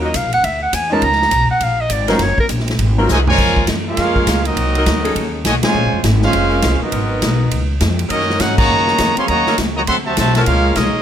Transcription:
Already playing: D#2 F#3 C#4 D#4 F4 A#4
0.01 D#3 A#3 C#4 F#4 D#5
0.14 C2 F5, kick, hi-hat pedal, ride
0.24 A#1
0.33 F#1 F#5, ride
0.44 D2 E5, kick, ride
0.62 F#5
0.73 E2 G#5, kick, hi-hat pedal, ride
0.90 F3 G#3 A#3 C#4 D#4 F4 A#4 A5
1.02 C#2 A#5, kick, ride
1.12 snare
1.22 snare
1.31 B1, kick, hi-hat pedal, ride
1.50 F#5, muted upright bass stroke
1.60 A#1 F5, kick, ride
1.81 D#5
1.90 G#1 D5, kick, hi-hat pedal, ride
2.08 F#3 C#4 D#4 F4 A#4 C5, snare, ride
2.19 F#1 C#5, kick, snare, ride
2.38 A#4, muted upright bass stroke, kick
2.49 A#1, kick, hi-hat pedal, ride
2.60 snare
2.68 snare, ride
2.79 G#1, kick, ride
2.98 F#3 C4 D#4 F4 A#4
3.07 C2 C3 D#3 G#3, snare, hi-hat pedal
3.12 F#4 C5 D#5 G#5
3.27 A#2 F3 G#3 F4 A#4 C#5 G#5, floor tom
3.38 C#2 G#3 C#4 F4 A#4, kick, crash
3.57 kick
3.67 F#2, kick, snare, hi-hat pedal, ride
3.87 G#3 A#3 C#4 F4 G#4 A#4 F5
3.97 F2, kick, snare, ride
4.16 G#3 C#4 F4 A#4, kick
4.27 C#2, kick, snare, hi-hat pedal, ride
4.45 F#3 A#3 C4 D#4 F#4 A#4 D#5, ride
4.56 C2, kick, ride
4.75 F#3 C4 D#4 A#4, ride
4.86 D2, kick, snare, hi-hat pedal, ride
5.04 C#4 D#4 G#4 A4, ride
5.15 D#2, kick, ride
5.45 B1 A2 D#3 G#3 F#4 C#5 D#5 G#5, kick, snare, hi-hat pedal, ride
5.63 C#3 F3 G#3 F4 C5 C#5 G#5, muted upright bass stroke, snare, ride
5.74 A#1
5.84 G#1
5.93 F1
6.04 G#1, kick, snare, hi-hat pedal, ride
6.22 G#3 C#4 F4 G#4 C5 F5, snare
6.33 F1, kick, ride
6.50 G#3 C4 C#4 A#4
6.62 C2, kick, snare, hi-hat pedal, ride
6.81 F#3 B3 D#4 F#4 A#4 D#5, muted upright bass stroke
6.92 G#1 G#3 B3 F#4 A#4, kick, ride
7.22 B1, kick, snare, hi-hat pedal, ride
7.51 C#2, kick, ride
7.81 F2, kick, snare, hi-hat pedal, ride
7.99 ride
8.08 F#2 D#3 F#3 A#3 C#4 D#4 F#4 A#4 D#5, kick, ride
8.21 snare
8.30 snare
8.39 G#2 C#4 D#4 F#4 A#4 C#5 F#5, kick, snare, hi-hat pedal, ride
8.57 C#3 D#3 A#3 F#4 C#5 D#5 A#5, kick, crash
8.69 F#2
8.88 snare
8.98 F2, kick, snare, hi-hat pedal, ride
9.16 C4 G#4 C#5 F5 C6, muted upright bass stroke, ride
9.26 D#2 C#3 F#3 A#3 F#4 C#5 D#5 A#5, kick, ride
9.47 F#3 C#4 D#4 A#4, snare
9.58 C#2, kick, snare, hi-hat pedal, ride
9.76 C#3 F#3 A#3 F#4 C#5 D#5 A#5
9.87 D2 F#3 A3 C4 A4 E5 F#5 C6, kick, ride
10.05 C3 F#3 A3 F#4 C5 E5 A5
10.16 B1 C3 F#3 A3 F#4 C5 E5 A5, kick, snare, hi-hat pedal, ride
10.33 C3 F#3 G#3 A3 F#4 C5 E5 A5, snare, ride
10.37 C#4 F4 A#4
10.45 C#2 G#3 A#3 C#4 F4 G#4 A#4 F5, kick, ride
10.74 C2 G#3 A#3 C#4 D#4 F4 G#4 A#4 D#5, kick, snare, hi-hat pedal, ride
10.95 muted upright bass stroke

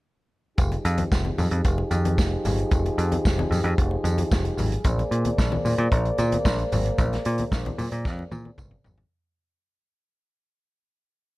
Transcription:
0.58 F1 F3 D#4 G4 G#4, kick, closed hi-hat, tambourine, low conga
0.72 closed hi-hat, muted conga
0.85 F2, closed hi-hat, tambourine
0.98 closed hi-hat, high conga
1.12 F1, kick, snare, tambourine, muted conga
1.25 high conga
1.38 F2, open hi-hat, tambourine, low conga
1.51 F2, closed hi-hat
1.64 F1, kick, closed hi-hat, tambourine, muted conga
1.78 muted conga
1.91 F2, closed hi-hat, tambourine, high conga
2.05 closed hi-hat, high conga
2.18 F1, kick, snare, tambourine, muted conga
2.45 G1, open hi-hat, tambourine, low conga
2.58 closed hi-hat
2.71 F1, kick, closed hi-hat, tambourine, muted conga, low conga
2.85 closed hi-hat, muted conga
2.98 F2, closed hi-hat, tambourine
3.12 closed hi-hat, high conga
3.25 F1, kick, snare, tambourine
3.39 muted conga, high conga
3.51 F2, open hi-hat, tambourine, low conga
3.64 F2, closed hi-hat
3.78 F1, kick, closed hi-hat, muted conga
3.91 muted conga
4.04 F2, closed hi-hat, tambourine, high conga
4.18 closed hi-hat, high conga
4.32 F1, kick, snare, tambourine, muted conga
4.45 closed hi-hat, muted conga
4.57 G#1, open hi-hat, tambourine, low conga
4.72 closed hi-hat
4.84 A#1 A#3 C5 D5, kick, closed hi-hat, tambourine, muted conga, low conga
4.99 closed hi-hat, muted conga
5.11 A#2, closed hi-hat
5.25 closed hi-hat, high conga
5.38 A#1, kick, snare, tambourine
5.52 muted conga, high conga
5.65 A#2, open hi-hat, tambourine, low conga
5.78 A#2, closed hi-hat
5.92 A#1, kick, closed hi-hat, muted conga
6.05 closed hi-hat
6.18 A#2, closed hi-hat, tambourine, high conga
6.32 closed hi-hat, high conga
6.45 A#1, kick, snare, tambourine, muted conga
6.58 closed hi-hat
6.72 G#1, open hi-hat, tambourine, low conga
6.86 closed hi-hat
6.98 A#1, kick, closed hi-hat, tambourine, muted conga, low conga
7.13 snare, closed hi-hat, muted conga
7.25 A#2, closed hi-hat
7.38 closed hi-hat, high conga
7.52 A#1, kick, snare, tambourine, muted conga
7.65 closed hi-hat, muted conga, high conga
7.78 A#2, open hi-hat, tambourine, low conga
7.91 A#2, closed hi-hat
8.05 F2, kick, snare, tambourine, muted conga
8.19 muted conga
8.31 A#2, high tom, tambourine, high conga
8.45 high conga
8.58 G1, kick, mid tom, tambourine, muted conga
8.71 mid tom
8.84 G#1, floor tom, tambourine, low conga
8.98 floor tom

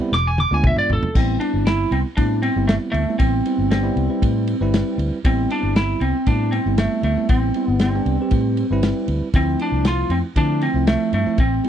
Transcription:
0.00 G3 B3 C4 E4
0.12 E1 D6, snare
0.27 G#5
0.38 D6, high tom
0.51 D2 G#3 B3 D4 F4 G#5
0.64 E5, kick, mid tom
0.76 D5, mid tom
0.89 G#1 A4, floor tom
1.03 muted fingered electric bass stroke, floor tom
1.14 A1 G3 B3 C4 E4, kick, crash
1.40 D4, ride
1.54 G1
1.66 E4, snare, ride
1.91 C2 C4, ride
2.17 A2 G3 B3 C4 D4 E4, kick, ride
2.42 C4, ride
2.56 G1 G3 B3 C4 E4
2.68 A3, snare, ride
2.92 D2 A3, ride
3.07 G3 B3 C4 E4, muted fingered electric bass stroke
3.19 A1 C4, kick, ride
3.45 G3 B3 C4 E4, ride
3.58 G1
3.70 G3 B3 C4 D4, snare, ride
3.83 G3 B3 C4 E4
3.96 C2, ride
4.09 G3 C4 E4 B4
4.22 A2, kick, ride
4.47 ride
4.61 G1 G3 C4 E4 B4
4.74 snare, ride
4.98 D2, ride
5.24 A1 G3 B3 C4 E4, kick, ride
5.50 D4, ride
5.63 G1
5.76 E4, snare, ride
6.01 C2 C4, ride
6.26 A2 G3 B3 C4 D4 E4, kick, ride
6.52 C4, ride
6.66 G1 G3 B3 C4 E4
6.78 A3, snare, ride
7.03 D2 A3, ride
7.16 G3 B3 C4 E4
7.29 A1 C4, kick, ride
7.54 G3 B3 C4 E4, ride
7.68 G1 B3
7.79 G3 B3 C4 E4, snare, ride
7.95 G3 B3 C4 D4
8.06 C2, ride
8.21 G3 C4 G4 B4
8.31 A2, kick, ride
8.57 ride
8.70 G1 G3 C4 E4 B4
8.83 snare, ride
9.08 D2, ride
9.22 muted fingered electric bass stroke
9.34 D2 F3 A3 C4 E4, kick, ride
9.59 D4, ride
9.72 C2
9.85 F4, snare, ride
10.09 F2 C4, ride
10.36 D3 F3 A3 C4 D4 E4, kick, ride
10.61 C4, ride
10.74 C2 F3 A3 C4 E4
10.87 A3, snare, ride
11.13 G2 A3, ride
11.26 F3 A3 C4 E4, muted fingered electric bass stroke
11.38 A1 C4, kick, ride
11.64 G3 B3 C4, ride

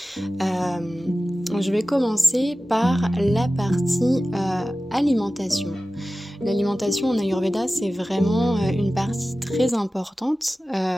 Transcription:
0.16 G2
0.62 D3
1.07 F3
1.51 D4
1.95 A#4
2.39 D4
2.82 F2
3.27 C3
3.70 F3
4.15 D4
4.59 A#4
5.07 D4
5.50 G2 D5
5.96 D3
6.41 A#3 A#4
6.85 D4 G4
7.32 F4
7.75 D4
8.17 F2 A4
8.63 C3
9.07 A#3
9.50 D4 A#4

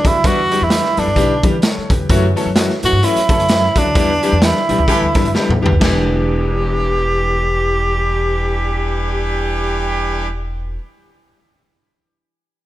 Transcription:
0.04 D2 E3 G3 B3 D4 E4 F#4, kick, closed hi-hat
0.24 E2 E3 G3 B3 D4 E4 F#4, kick, closed hi-hat
0.51 E3 G3 B3 D4 G4, closed hi-hat
0.61 E2 E4
0.70 E3 G3 B3 D4 G4, snare, closed hi-hat
0.84 snare
0.97 F#2 E3 G3 B3 D4 A4, closed hi-hat
1.07 G2
1.16 B1 E3 G3 B3 D4 G4, kick, closed hi-hat
1.43 E3 G3 B3 D4 G4, kick, closed hi-hat
1.62 A4 C#5, snare, closed hi-hat
1.77 muted upright bass stroke
1.90 E2 G4 B4, kick, closed hi-hat
2.09 F#2 E3 F#3 A3 C#4 F#4, kick, closed hi-hat
2.36 E3 F#3 A3 C#4 A4, closed hi-hat
2.46 F#2
2.55 E3 F#3 A3 C#4 F#4, snare, closed hi-hat
2.70 snare
2.83 A2 E3 F#3 A3 C#4 F#4, closed hi-hat
2.92 G2
3.02 E3 F#3 A3 C#4 E4, closed hi-hat
3.16 muted upright bass stroke, closed hi-hat
3.29 F#2 E3 F#3 A3 C#4 A4, kick, closed hi-hat
3.40 closed hi-hat
3.49 E3 F#3 A3 C#4 E4, snare, closed hi-hat
3.76 D2 E3 F#3 A3 C#4 D4 F#4, kick, closed hi-hat
3.95 E2 E3 G3 B3 D4 G4, kick, closed hi-hat
4.22 E3 G3 B3 D4 G4, closed hi-hat
4.32 E2
4.41 E3 G3 B3 D4 E4 G4, snare, closed hi-hat
4.56 snare
4.69 B1 E3 G3 B3 D4 G4, closed hi-hat
4.78 C#2
4.88 E3 G3 B3 D4 G4 A4, kick, closed hi-hat
5.02 D2
5.15 G2 E3 G3 B3 D4 E4, kick, snare, closed hi-hat
5.25 F#2, closed hi-hat
5.34 E3 G3 B3 D4 G4, snare
5.49 E2, mid tom
5.61 C#2 E3 G3 B3 D4 G4
5.66 floor tom
5.72 D2
5.79 E1 E3 G3 B3 D4 G4, kick, snare, crash
5.84 G4

